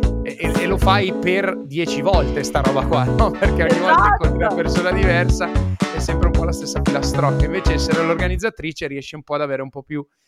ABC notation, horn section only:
X:1
M:4/4
L:1/16
Q:"Swing 16ths" 1/4=114
K:Bdor
V:1 name="Horn section"
z16 | z8 z [F,DA] z2 [F,DA]2 z2 | z8 z [F,DA] z2 [F,DA]2 z2 | z8 z [E,CG] z2 [E,CG]2 z2 |]